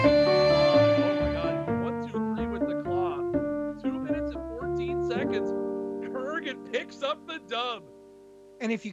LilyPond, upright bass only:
\new Staff \with { instrumentName = "Upright bass" } { \clef bass \time 7/8 \key g \dorian \tempo 4 = 117 d,4. a,,8 r8 d,4 | g,,4. d,4 g,,4 | f,,4. c,4 d,4 | g,,2.~ g,,8~ |
g,,2.~ g,,8 | }